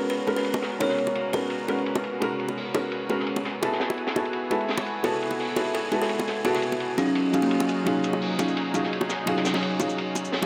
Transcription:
Already playing: felt piano G#3 B3 C#4 F#4 A#4, analog synth pad B3 C#4 F#4 A#4
0.10 kalimba B4, ride
0.27 felt piano G#3 B3 C#4 F#4 A#4, ride, high bongo
0.36 kalimba B4, snare
0.44 ride
0.54 high bongo
0.62 snare, ride
0.79 felt piano G#3 B3 C#4 F#4 A#4, kalimba C#5, ride, high bongo
0.89 snare
0.98 ride
1.07 ride, high bongo
1.15 ride
1.33 felt piano G#3 B3 C#4 F#4 A#4, kalimba B4, ride, high bongo
1.50 ride
1.68 felt piano G#3 B3 C#4 F#4 A#4, ride, high bongo
1.78 ride
1.86 ride
1.95 high bongo
2.04 ride, shaker
2.20 felt piano G#3 B3 C#4 F#4 A#4, ride, high bongo
2.39 ride, shaker
2.49 high bongo
2.57 open hi-hat
2.74 felt piano G#3 B3 C#4 F#4 A#4, ride, high bongo
2.92 ride
3.09 felt piano G#3 B3 C#4 F#4 A#4, ride, high bongo
3.19 snare
3.27 ride
3.36 high bongo
3.45 snare, ride, shaker
3.61 felt piano B3 E4 F#4 G#4 A4, analog synth pad B3 E4 F#4 G#5, ride, high bongo
3.72 snare
3.80 snare, ride, shaker
3.90 high bongo
3.98 ride
4.07 snare, ride
4.15 felt piano B3 E4 F#4 G#4 A4, high bongo, shaker
4.25 ride, shaker
4.33 ride
4.50 felt piano G#3 B3 E4 F#4 A4, ride, high bongo, shaker
4.60 ride
4.68 snare, open hi-hat
4.78 high bongo
4.86 ride, shaker
5.03 felt piano B3 E4 F#4 G#4 A4, kalimba A4, ride, high bongo
5.22 ride, shaker
5.31 high bongo
5.40 open hi-hat
5.56 felt piano B3 E4 F#4 G#4 A4, kalimba A4, ride, high bongo, shaker
5.66 shaker
5.74 kalimba A4, ride
5.92 felt piano G#3 B3 E4 F#4 A4, ride, high bongo, shaker
6.01 kalimba A4, snare
6.09 ride
6.19 high bongo
6.27 snare, ride, shaker
6.44 felt piano B3 E4 F#4 G#4 A4, kalimba F#4, ride, high bongo
6.54 kalimba F#4, snare
6.62 ride, shaker
6.72 ride, high bongo
6.80 ride
6.97 felt piano F#3 C#4 D#4 F4 G#4, kalimba C#4, ride, high bongo, shaker
7.07 shaker
7.15 analog synth pad F#3 C#4 D#4 F4 G#4, ride
7.33 felt piano F#3 C#4 D#4 F4 G#4, ride, high bongo, shaker
7.42 kalimba A#3, ride
7.51 ride
7.60 high bongo
7.69 ride, shaker
7.85 felt piano F#3 C#4 D#4 F4 G#4, ride, high bongo
8.04 ride, shaker
8.13 high bongo
8.21 open hi-hat
8.39 felt piano F#3 C#4 D#4 F4 G#4, ride, high bongo, shaker
8.48 shaker
8.57 ride
8.74 felt piano F#3 C#4 D#4 F4 G#4, ride, high bongo, shaker
8.83 snare
8.93 ride
9.01 high bongo
9.09 snare, ride, shaker
9.26 felt piano F#3 C#4 D#4 F4 G#4, ride, high bongo
9.36 snare
9.45 snare, open hi-hat, shaker
9.54 snare, open hi-hat, high bongo
9.63 ride
9.80 felt piano F#3 C#4 D#4 F4 G#4, ride, high bongo, shaker
9.89 shaker
9.98 ride
10.15 ride, high bongo, shaker
10.25 shaker
10.32 snare, open hi-hat
10.42 felt piano F#3 C#4 D#4

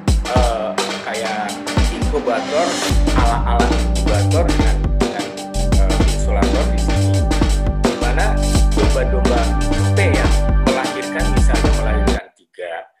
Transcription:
Already playing: analog synth pad G3 D4 D5 G5, riser
0.08 kick, closed hi-hat
0.25 snare, closed hi-hat
0.36 kick, snare
0.43 closed hi-hat
0.78 snare, closed hi-hat
0.89 snare
1.14 closed hi-hat
1.24 snare
1.49 closed hi-hat
1.67 snare, closed hi-hat
1.77 kick, snare
1.84 closed hi-hat
2.02 kick, closed hi-hat
2.19 reverse cymbal
2.72 high tom
2.82 snare
2.90 sub bass G1, kick, closed hi-hat, impact
3.07 snare, closed hi-hat
3.18 kick, snare
3.25 closed hi-hat
3.43 sub bass A#1
3.60 snare, closed hi-hat
3.71 snare
3.79 closed hi-hat
3.92 sub bass A1, closed hi-hat
4.06 snare
4.14 sub bass G2, closed hi-hat
4.19 closed hi-hat
4.31 closed hi-hat
4.49 sub bass G1, snare, closed hi-hat
4.59 kick, snare
4.66 closed hi-hat
4.84 kick
5.00 snare, closed hi-hat
5.19 snare, closed hi-hat
5.37 closed hi-hat
5.54 sub bass F1, closed hi-hat
5.59 closed hi-hat
5.72 sub bass G1, kick, closed hi-hat
5.90 snare, closed hi-hat
6.00 kick, snare
6.08 closed hi-hat
6.25 sub bass A#1
6.42 snare, closed hi-hat
6.53 snare
6.61 closed hi-hat
6.74 sub bass A1, closed hi-hat
6.88 snare
6.96 sub bass G2, closed hi-hat
7.01 closed hi-hat
7.14 closed hi-hat
7.31 sub bass G1, snare, closed hi-hat
7.41 kick, snare
7.49 closed hi-hat
7.67 kick
7.84 snare, closed hi-hat
8.01 sub bass G1, snare, closed hi-hat
8.19 closed hi-hat
8.37 closed hi-hat
8.40 closed hi-hat
8.42 closed hi-hat
8.45 closed hi-hat
8.47 closed hi-hat
8.49 closed hi-hat
8.51 closed hi-hat
8.53 closed hi-hat
8.55 sub bass G1, kick, closed hi-hat
8.71 closed hi-hat
8.77 snare
8.83 kick, snare
8.90 closed hi-hat
9.08 sub bass A#1
9.25 snare, closed hi-hat
9.36 snare
9.43 closed hi-hat
9.61 closed hi-hat
9.71 snare
9.78 sub bass G2, closed hi-hat
9.84 closed hi-hat
9.97 closed hi-hat
10.14 sub bass G1, snare, closed hi-hat
10.24 kick, snare
10.31 closed hi-hat
10.49 kick
10.67 snare, closed hi-hat
10.84 snare, closed hi-hat
11.02 closed hi-hat
11.19 sub bass F1, closed hi-hat
11.25 closed hi-hat
11.36 sub bass G1, kick, closed hi-hat
11.54 snare, closed hi-hat
11.64 kick, snare
11.73 closed hi-hat
11.90 sub bass A#1
12.07 snare, closed hi-hat

